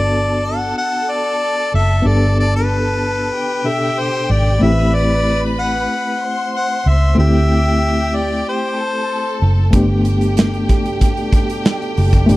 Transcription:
0.00 0.72 G1 medium
0.00 1.99 B3 medium
0.00 2.00 D4 medium
0.00 2.01 F#4 medium
0.00 2.02 A4 medium
0.00 3.29 A4 medium
0.00 0.47 D5 loud
0.00 3.29 A5 medium
0.46 0.77 F#5 medium
0.77 1.12 F#5 loud
1.11 1.74 D5 loud
1.74 2.01 F#1 medium
1.74 2.08 E5 loud
2.02 3.29 G1 loud
2.02 3.60 B3 medium
2.02 3.61 D4 medium
2.02 3.62 G4 soft
2.07 3.63 A4 medium
2.07 2.38 D5 medium
2.39 2.53 D5 medium
2.56 3.69 B4 medium
3.32 4.58 G4 medium
3.32 4.58 G5 loud
3.64 4.61 B2 soft
3.64 4.61 D4 soft
3.64 4.62 G4 soft
3.64 4.62 A4 medium
3.64 4.01 E5 loud
4.00 4.32 C5 medium
4.29 4.57 G#1 medium
4.29 4.64 D5 medium
4.59 5.85 A1 loud
4.59 7.12 A3 medium
4.59 7.13 C4 medium
4.59 7.14 E4 medium
4.59 6.18 B4 medium
4.59 4.96 E5 loud
4.59 6.18 B5 medium
4.64 7.15 G4 medium
4.94 5.42 D5 loud
5.59 6.50 F#5 medium
6.22 7.16 C5 medium
6.22 7.16 C6 medium
6.55 6.90 F#5 loud
6.86 7.13 C#2 medium
6.86 7.18 E5 medium
7.15 8.41 D2 loud
7.15 9.68 A3 medium
7.15 9.69 C4 medium
7.15 9.70 E4 medium
7.15 8.75 G4 medium
7.15 8.75 G5 medium
7.19 9.71 G4 medium
7.19 8.18 E5 medium
8.16 8.47 D5 medium
8.49 9.39 C5 medium
8.77 9.71 A4 medium
8.77 9.72 A5 medium
9.42 9.69 F#1 medium
9.71 10.97 G1 loud
9.71 12.37 B2 medium
9.71 12.37 D3 medium
9.71 12.37 G3 medium
9.71 12.24 A3 medium
9.71 12.37 A3 medium
9.71 12.24 B3 medium
9.71 12.25 D4 medium
9.71 12.37 G4 medium
9.71 12.37 A4 medium
9.71 12.37 G5 medium
9.71 kick medium
9.71 closed hi-hat loud
9.76 12.26 G4 medium
10.05 closed hi-hat medium
10.21 closed hi-hat soft
10.37 snare medium
10.37 closed hi-hat medium
10.54 closed hi-hat soft
10.69 kick medium
10.69 closed hi-hat medium
10.86 closed hi-hat soft
11.01 kick medium
11.01 closed hi-hat medium
11.17 closed hi-hat soft
11.32 kick medium
11.32 closed hi-hat medium
11.50 closed hi-hat medium
11.65 snare loud
11.65 closed hi-hat medium
11.82 closed hi-hat soft
11.97 12.25 F#1 loud
11.97 open hi-hat medium
12.13 kick medium
12.13 closed hi-hat soft
12.26 12.37 G1 loud
12.26 12.37 B2 medium
12.26 12.37 A3 medium
12.26 12.37 D4 medium
12.26 closed hi-hat medium
12.31 12.37 G4 medium

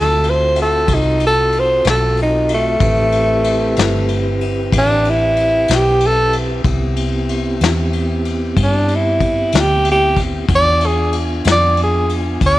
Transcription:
0.00 0.86 D2 medium
0.00 2.77 C4 medium
0.00 2.78 F4 medium
0.00 2.77 F#4 medium
0.00 0.31 A4 loud
0.00 2.77 A4 medium
0.24 ride medium
0.30 0.58 C5 medium
0.56 ride medium
0.62 0.96 A4 medium
0.88 1.82 C2 medium
0.88 kick medium
0.88 ride medium
0.94 1.23 D#4 medium
1.20 ride medium
1.27 1.61 A4 medium
1.52 ride medium
1.59 1.87 C5 loud
1.84 2.78 B1 medium
1.84 snare loud
1.84 ride medium
1.90 2.19 A4 medium
2.17 ride medium
2.22 2.51 D#4 medium
2.49 ride medium
2.54 4.40 A3 loud
2.80 3.74 A1 medium
2.80 6.62 C4 medium
2.80 6.62 E4 medium
2.80 6.62 G4 medium
2.80 6.62 B4 medium
2.80 kick loud
2.80 ride medium
3.12 ride medium
3.44 ride medium
3.76 4.71 G1 medium
3.76 snare loud
3.76 ride medium
4.08 ride medium
4.41 ride medium
4.72 5.66 A1 medium
4.72 kick medium
4.72 ride medium
4.78 5.11 D4 loud
5.05 ride medium
5.10 5.77 E4 loud
5.36 ride medium
5.68 6.63 B1 loud
5.68 snare medium
5.68 ride medium
5.75 6.08 G4 medium
6.00 ride medium
6.07 6.35 A4 loud
6.33 ride medium
6.64 7.58 C2 medium
6.64 10.46 B3 medium
6.64 10.46 C4 medium
6.64 10.46 E4 medium
6.64 10.46 G4 medium
6.64 kick loud
6.64 ride medium
6.96 ride medium
7.29 ride medium
7.61 8.55 E2 medium
7.61 snare loud
7.61 ride medium
7.93 ride medium
8.25 ride medium
8.57 9.50 G2 medium
8.57 kick medium
8.57 ride medium
8.63 8.97 D4 loud
8.88 ride medium
8.95 9.62 E4 medium
9.20 kick medium
9.20 ride medium
9.52 10.47 D2 medium
9.52 snare loud
9.52 ride medium
9.60 9.88 G4 loud
9.85 ride medium
9.92 10.20 G4 loud
10.17 kick medium
10.17 snare soft
10.17 ride medium
10.49 11.42 E2 medium
10.49 12.59 B3 medium
10.49 12.59 D4 medium
10.49 12.59 F4 medium
10.49 12.59 G#5 medium
10.49 kick loud
10.49 ride medium
10.55 10.88 D5 loud
10.81 ride medium
10.86 11.15 G#4 loud
11.12 ride medium
11.45 12.39 F2 medium
11.45 snare loud
11.45 ride medium
11.52 11.80 D5 loud
11.77 ride medium
11.83 12.12 G#4 medium
12.09 ride medium
12.41 12.59 D2 medium
12.41 kick medium
12.41 ride medium
12.46 12.59 D5 loud

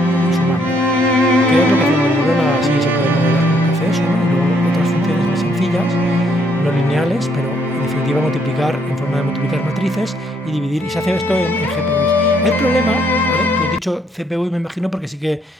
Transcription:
0.00 0.64 G2 soft
0.00 0.61 F3 medium
0.00 0.58 C4 soft
0.00 0.62 G4 medium
0.62 2.23 A2 medium
0.62 1.84 C4 medium
0.62 1.43 F4 medium
0.62 1.44 F4 medium
1.42 2.22 E4 medium
1.42 1.84 A4 medium
1.82 2.23 D4 medium
1.82 2.23 G4 medium
2.20 3.80 A#2 medium
2.20 2.64 C4 medium
2.20 3.82 D4 medium
2.20 3.03 F4 soft
2.62 3.02 D3 medium
3.01 3.79 E3 medium
3.01 3.83 G4 medium
3.80 7.13 A#2 medium
3.80 5.03 F3 medium
3.80 4.20 C#4 medium
3.80 4.62 F4 soft
4.21 5.45 C4 soft
4.62 6.29 F4 medium
5.02 5.45 G3 medium
5.43 6.72 F3 medium
5.43 5.85 A#3 soft
5.83 6.26 C#4 soft
6.27 6.70 C4 soft
6.27 7.17 G4 soft
6.71 7.16 C#3 medium
6.71 7.19 A#3 soft
7.16 9.87 C3 medium
7.16 8.99 C3 soft
7.16 9.02 A3 soft
7.16 9.05 F4 soft
9.02 10.54 C3 soft
9.02 10.55 G3 soft
9.02 10.58 E4 soft
10.78 13.79 F2 medium
10.78 13.79 A3 medium
10.78 11.71 A4 medium
11.70 12.53 D5 medium
12.51 13.30 C4 medium
12.51 13.79 C5 medium
13.29 13.79 A3 medium

